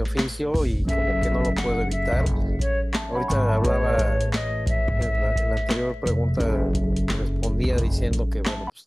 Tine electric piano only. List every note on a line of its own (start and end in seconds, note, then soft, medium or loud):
0.00 0.82 A2 medium
0.00 0.83 A3 medium
0.00 0.84 G#4 medium
0.00 0.85 B4 medium
0.00 0.86 C#5 medium
0.85 3.58 F#3 medium
0.85 3.59 C#4 medium
0.85 3.60 G#4 medium
0.91 3.61 A4 medium
0.91 2.93 E5 medium
2.96 3.16 E5 medium
2.96 3.15 A5 medium
3.15 3.29 F#5 medium
3.15 3.28 B5 medium
3.28 3.49 G#5 medium
3.28 3.49 C#6 medium
3.49 3.82 E5 medium
3.49 3.82 A5 medium
3.60 6.34 A2 medium
3.60 6.35 A3 medium
3.60 6.36 G#4 medium
3.66 6.37 B4 medium
3.66 6.38 C#5 medium
6.37 8.70 F#3 medium
6.37 8.70 C#4 medium
6.37 8.70 G#4 medium
6.42 8.70 A4 medium
6.42 8.45 E5 medium
8.47 8.67 E5 medium
8.47 8.67 A5 medium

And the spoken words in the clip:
oficio y como que no lo puedo evitar. Ahorita hablaba en la, anterior pregunta, respondía diciendo que, bueno, pues